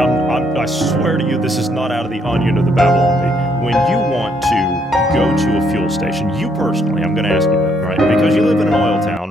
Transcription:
Already playing: D#2 D#3 F#3 C#4 F#4 A#4 D#5
0.81 G#2 D#3
0.88 F#3 C4
2.24 C#2 C#3
2.32 C3 F3
2.78 G#4 C5 F5
3.73 C5 F5 G#5
4.43 G#5
4.92 C#5 G5 A#5
5.09 D#2 D#3
5.17 G3 C#4
6.57 G3 A#3 D#4
7.30 G4 A#4 C#5
7.98 G#2 D#3 G3 G4 C5 D#5
8.03 C4
8.71 C5 F5

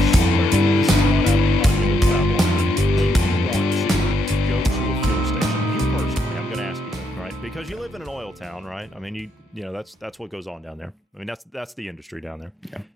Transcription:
Already playing: G2 B3 D4
0.13 F2 E4 A4, kick, closed hi-hat
0.52 G2 D4 E4, closed hi-hat
0.87 G1 B3 D4, snare, closed hi-hat, tambourine
1.24 G1 E4, closed hi-hat
1.28 D4
1.62 G1 G2 F4, kick, closed hi-hat
2.01 G1 B3 F4, kick, closed hi-hat
2.39 F2 D4, snare, closed hi-hat, tambourine
2.59 closed hi-hat
2.77 G1 B3 G4, closed hi-hat
2.96 snare
3.14 F2 F4 A4, kick, closed hi-hat
3.53 G2 D4 F4, closed hi-hat
3.72 closed hi-hat
3.89 G1 B3, snare, closed hi-hat, tambourine
4.28 G1 D4, closed hi-hat
4.65 C2 C3 D#4, kick, closed hi-hat
5.02 C2 A3 C4, kick, closed hi-hat
5.40 A2 C4 D#4, snare, closed hi-hat, tambourine
5.78 C2 G3 A3, closed hi-hat
5.98 closed hi-hat
6.16 A2 D#4 F4 G4, kick, closed hi-hat
6.54 C3 C4, closed hi-hat
6.92 C2 A3 D#4 A4, snare, closed hi-hat, tambourine
7.30 C2 C4, closed hi-hat
7.67 F1 F2 F4, kick, closed hi-hat
8.05 F1 E3 C4 A4, kick, closed hi-hat
8.43 D2 A3 E4, snare, closed hi-hat, tambourine
8.63 closed hi-hat
8.81 F1 E3 G4, closed hi-hat
9.19 D2 C4 E4 F4, kick, closed hi-hat
9.57 F2 A3 C4 A4, closed hi-hat
9.76 closed hi-hat
9.93 F1 E3 A4, snare, closed hi-hat, tambourine
10.32 F1 A3 C4, closed hi-hat

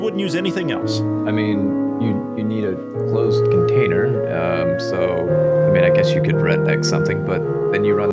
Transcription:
Already playing: B1 A3 C#4
0.08 B3 E4
0.26 C#4
0.44 D4
0.62 C#4
0.81 A2 D#4
0.98 C#4
1.14 B3
1.32 C#4
1.52 G#3 C#4
1.68 C#4
1.87 B3
2.04 C#4
2.23 B3
2.41 C#4
2.58 D#4
2.76 C#4
2.94 A#2 G#4
3.12 F4
3.32 C#4
3.54 F4
3.75 A#3
3.98 F4
4.15 C#4 C#5
4.36 F4
4.55 C#4
4.73 F4
4.92 G4
5.10 F4
5.25 D#2 C5
5.45 F4
5.62 A#3
5.80 F4
5.98 F3
6.15 F4
6.32 G3 A#4
6.50 F4
6.69 A#3
6.87 F4
7.05 G4
7.24 F4
7.43 C#2 G#4
7.62 F4
7.82 C4
8.01 F4

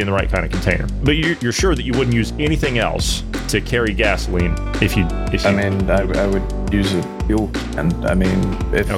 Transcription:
0.01 G2, closed hi-hat
0.18 G1, kick, closed hi-hat
0.36 closed hi-hat
0.54 snare, closed hi-hat
0.71 closed hi-hat
0.89 closed hi-hat
1.06 kick, closed hi-hat
1.24 snare, closed hi-hat
1.41 closed hi-hat
1.59 A#1, kick, closed hi-hat
1.76 closed hi-hat
1.94 snare, closed hi-hat
2.12 closed hi-hat
2.29 closed hi-hat
2.47 kick, closed hi-hat
2.56 F1
2.64 snare, closed hi-hat
2.82 F1, closed hi-hat
2.99 F1, kick, closed hi-hat
3.09 snare
3.17 closed hi-hat
3.34 snare, closed hi-hat
3.52 closed hi-hat
3.69 C2, closed hi-hat
3.87 A1, closed hi-hat
4.04 snare, closed hi-hat
4.22 closed hi-hat
4.39 G1 D4, kick, closed hi-hat
4.57 closed hi-hat
4.66 D4
4.75 snare, closed hi-hat
4.84 snare
4.89 G3 B3 D4 F#4, closed hi-hat
4.94 F#4 A4
5.10 E4, closed hi-hat
5.27 kick, closed hi-hat
5.42 G3 B3 D4, snare, closed hi-hat
5.46 F#4 A4
5.62 G2 D4, closed hi-hat
5.71 snare
5.80 G1, kick, closed hi-hat
5.97 closed hi-hat
6.15 snare, closed hi-hat
6.24 snare
6.31 G3 B3 D4 F#4 D5, closed hi-hat
6.50 closed hi-hat
6.65 G3 B3 D4, kick, closed hi-hat
6.69 F#4 A4
6.85 snare, closed hi-hat
7.03 closed hi-hat
7.20 A#1, kick, closed hi-hat
7.38 closed hi-hat
7.55 snare, closed hi-hat
7.64 snare
7.70 A#3 C4 D4, closed hi-hat
7.74 F4 A4
7.90 closed hi-hat
8.08 kick, closed hi-hat
8.17 F1
8.23 G3 C4 E4, snare, closed hi-hat
8.27 F4 A4
8.43 F1, closed hi-hat
8.52 snare
8.61 F1, kick, closed hi-hat
8.78 kick, closed hi-hat

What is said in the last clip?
in the right kind of container. But you're, you're sure that you wouldn't use anything else to carry gasoline if you if you I mean, I, I would use a fuel can. I mean, if